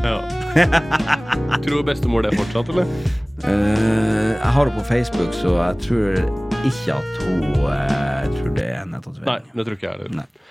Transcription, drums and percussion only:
0.16 high conga, shaker
0.30 closed hi-hat, low conga, shaker
0.50 shaker
0.64 kick, closed hi-hat, shaker
0.84 high conga, shaker
0.98 snare, closed hi-hat, shaker
1.18 shaker
1.34 high conga, low conga, shaker
1.54 shaker
1.68 closed hi-hat, shaker
1.89 shaker
2.02 kick, shaker
2.23 shaker
2.37 snare, closed hi-hat, shaker
2.58 shaker
2.71 high conga, low conga, shaker
2.92 high conga, shaker
3.06 kick, closed hi-hat, low conga, shaker
3.26 shaker
3.40 closed hi-hat, shaker
3.61 snare, high conga, shaker
3.75 snare, closed hi-hat, shaker
3.95 shaker
4.10 high conga, low conga, shaker
4.30 shaker
4.44 kick, closed hi-hat, shaker
4.65 shaker
4.78 shaker
4.99 shaker
5.13 snare, closed hi-hat, shaker
5.33 shaker
5.47 kick, high conga, low conga, shaker
5.68 high conga, shaker
5.82 closed hi-hat, low conga, shaker
6.02 shaker
6.16 kick, closed hi-hat, shaker
6.37 high conga, shaker
6.51 snare, closed hi-hat, shaker
6.71 shaker
6.86 high conga, low conga, shaker
7.06 shaker
7.20 closed hi-hat, shaker
7.41 shaker
7.54 kick, shaker
7.75 shaker
7.89 snare, closed hi-hat, shaker
8.09 shaker
8.23 high conga, low conga, shaker
8.44 high conga, shaker
8.57 kick

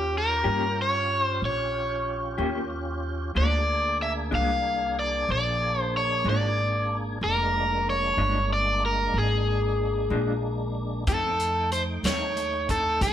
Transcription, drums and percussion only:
11.07 kick, closed hi-hat
11.40 closed hi-hat
11.72 closed hi-hat
12.04 snare, closed hi-hat
12.37 closed hi-hat
12.69 kick, closed hi-hat
13.01 kick, closed hi-hat

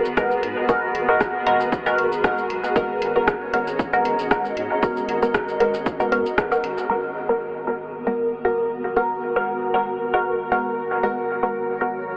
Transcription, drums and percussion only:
0.05 cabasa
0.17 kick, cross-stick, cabasa
0.31 cabasa
0.43 closed hi-hat
0.69 kick, cabasa
0.95 closed hi-hat
1.21 kick, cross-stick, cabasa
1.47 closed hi-hat
1.60 cabasa
1.72 kick, cabasa
1.86 cabasa
1.98 closed hi-hat
2.12 cabasa
2.24 kick, cross-stick, cabasa
2.38 cabasa
2.50 closed hi-hat
2.64 cabasa
2.76 kick, cabasa
3.02 closed hi-hat
3.28 kick, cross-stick, cabasa
3.54 closed hi-hat
3.67 cabasa
3.79 kick, cabasa
3.93 cabasa
4.05 closed hi-hat
4.19 cabasa
4.31 kick, cross-stick, cabasa
4.45 cabasa
4.57 closed hi-hat
4.83 kick, cabasa
4.97 cabasa
5.09 closed hi-hat
5.22 cabasa
5.34 kick, cross-stick, cabasa
5.48 cabasa
5.60 closed hi-hat
5.74 cabasa
5.86 kick, cabasa
6.00 cabasa
6.12 closed hi-hat
6.26 cabasa
6.38 kick, cross-stick, cabasa
6.52 cabasa
6.64 closed hi-hat
6.78 cabasa

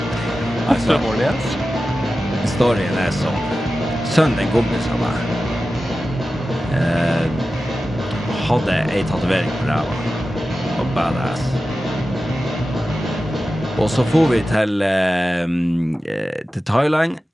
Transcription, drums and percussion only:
0.12 kick, ride
0.27 snare
0.34 kick
0.42 kick, ride
0.56 snare
0.71 kick, ride
0.87 snare
1.01 kick, crash
1.16 snare
1.30 kick, ride
1.45 snare
1.52 kick
1.59 kick, ride
1.74 snare
1.88 kick, ride
2.03 snare
2.18 kick, ride
2.33 snare
2.47 kick, ride
2.61 snare
2.70 kick
2.76 kick, ride
2.91 snare
3.06 kick, ride
3.21 snare
3.36 kick, ride
3.51 snare
3.66 kick, ride
3.81 snare
3.89 kick
3.96 kick, ride
4.11 snare
4.26 kick, ride
4.41 snare
4.56 kick, ride
4.71 snare
4.85 kick, ride
5.00 snare
5.08 kick
5.15 kick, ride
5.30 snare
5.45 kick, snare
5.60 floor tom
5.75 kick, crash
5.90 snare
6.04 kick, open hi-hat
6.20 snare
6.27 kick
6.34 kick, open hi-hat
6.49 snare
6.64 kick, open hi-hat
6.79 snare
6.87 kick
6.94 kick, open hi-hat
7.09 snare
7.24 kick, open hi-hat
7.38 snare
7.46 kick
7.54 kick, open hi-hat
7.69 snare
7.83 kick, open hi-hat
7.98 snare
8.05 kick
8.13 kick, open hi-hat
8.28 snare
8.42 kick, open hi-hat
8.57 snare
8.65 kick
8.72 kick, open hi-hat
8.87 snare
9.01 kick, open hi-hat
9.16 snare
9.24 kick
9.31 kick, open hi-hat
9.46 snare
9.61 kick, open hi-hat
9.76 snare
9.83 kick
9.91 kick, open hi-hat
10.06 snare
10.20 kick, open hi-hat
10.35 snare
10.43 kick
10.50 kick, crash
10.65 snare
10.80 kick, open hi-hat
10.96 snare
11.02 kick
11.10 kick, open hi-hat
11.24 snare
11.40 kick, open hi-hat
11.54 snare
11.62 kick
11.69 kick, open hi-hat
11.84 snare
11.99 kick, open hi-hat
12.15 snare
12.22 kick
12.29 kick, open hi-hat
12.45 snare
12.59 kick, open hi-hat
12.75 snare
12.81 kick
12.89 kick, open hi-hat
13.04 snare
13.18 kick, open hi-hat
13.33 snare
13.40 kick
13.48 kick, open hi-hat
13.62 snare
13.77 kick, open hi-hat
13.92 snare
14.00 kick
14.07 kick, open hi-hat
14.22 snare
14.37 kick, open hi-hat
14.52 snare

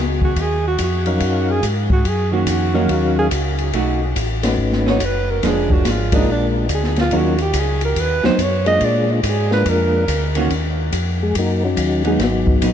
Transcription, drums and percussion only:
0.22 kick
0.36 kick, ride
0.78 kick, hi-hat pedal, ride
1.06 ride
1.20 kick, ride
1.63 kick, hi-hat pedal, ride
1.90 kick
2.05 kick, ride
2.47 kick, hi-hat pedal, ride
2.89 kick, ride
3.31 kick, hi-hat pedal, ride
3.58 ride
3.73 kick, ride
4.16 kick, hi-hat pedal, ride
4.43 snare, ride
4.58 kick
4.72 snare
4.87 snare
5.00 kick, hi-hat pedal, ride
5.43 kick, snare, ride
5.70 kick
5.85 kick, snare, hi-hat pedal, ride
6.12 kick, ride
6.27 kick
6.69 kick, hi-hat pedal, ride
6.83 snare
6.96 snare, ride
7.11 kick, ride
7.38 ride
7.53 kick, hi-hat pedal, ride
7.81 ride
7.96 kick, ride
8.24 snare
8.39 kick, hi-hat pedal, ride
8.66 ride
8.81 kick, ride
9.23 kick, hi-hat pedal, ride
9.51 snare
9.66 kick, ride
10.08 kick, hi-hat pedal, ride
10.35 ride
10.50 kick, ride
10.92 kick, hi-hat pedal, ride
11.35 kick, ride
11.77 kick, hi-hat pedal, ride
12.05 ride
12.20 kick, snare, ride
12.47 kick
12.62 kick, hi-hat pedal, ride

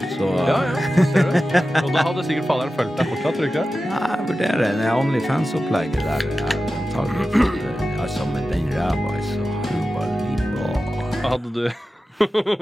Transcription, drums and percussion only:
5.94 kick, closed hi-hat
6.31 closed hi-hat
6.67 snare, closed hi-hat
7.05 closed hi-hat
7.42 kick, closed hi-hat
7.79 closed hi-hat
8.16 snare, closed hi-hat
8.53 kick, closed hi-hat
8.90 kick, closed hi-hat
9.27 closed hi-hat
9.63 snare, closed hi-hat
10.01 closed hi-hat
10.38 kick, closed hi-hat
10.75 kick, closed hi-hat
11.12 snare, closed hi-hat

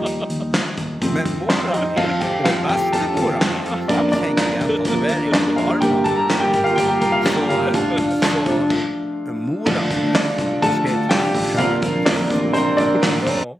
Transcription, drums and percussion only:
0.06 closed hi-hat
0.30 closed hi-hat
0.54 snare, clap, closed hi-hat
0.77 kick, closed hi-hat
1.02 kick, closed hi-hat
1.25 kick, closed hi-hat
1.50 snare, clap, closed hi-hat
1.74 closed hi-hat
1.97 kick, crash
2.21 kick, closed hi-hat
2.46 snare, clap, closed hi-hat
2.69 kick, closed hi-hat
2.93 kick, closed hi-hat
3.17 kick, closed hi-hat
3.41 snare, clap, closed hi-hat
3.66 closed hi-hat
3.89 kick, closed hi-hat
4.13 kick, closed hi-hat
4.37 snare, clap, closed hi-hat
4.61 kick, closed hi-hat
4.85 kick, closed hi-hat
5.09 closed hi-hat
5.34 snare, clap, closed hi-hat
5.58 closed hi-hat
5.82 kick, closed hi-hat
6.05 kick, closed hi-hat
6.30 snare, clap, closed hi-hat
6.53 kick, closed hi-hat
6.66 closed hi-hat
6.78 kick, closed hi-hat
7.01 kick, closed hi-hat
7.26 snare, clap, closed hi-hat
7.50 closed hi-hat
7.74 kick, closed hi-hat
7.98 kick, closed hi-hat
8.11 closed hi-hat
8.22 snare, clap, closed hi-hat
8.46 kick, closed hi-hat
8.70 kick, crash
9.67 kick, crash
9.90 kick, hi-hat pedal, open hi-hat
10.15 snare, clap, hi-hat pedal, open hi-hat
10.38 kick, hi-hat pedal, open hi-hat
10.63 kick, hi-hat pedal, open hi-hat
10.86 hi-hat pedal, open hi-hat
11.11 snare, clap, hi-hat pedal, open hi-hat
11.35 kick, hi-hat pedal, open hi-hat
11.58 kick, hi-hat pedal, open hi-hat
11.82 kick, hi-hat pedal, open hi-hat
12.06 snare, clap, hi-hat pedal, open hi-hat
12.30 kick, hi-hat pedal, open hi-hat
12.54 hi-hat pedal, open hi-hat
12.78 kick, hi-hat pedal, open hi-hat
13.03 snare, clap, hi-hat pedal, open hi-hat
13.27 kick, hi-hat pedal, open hi-hat

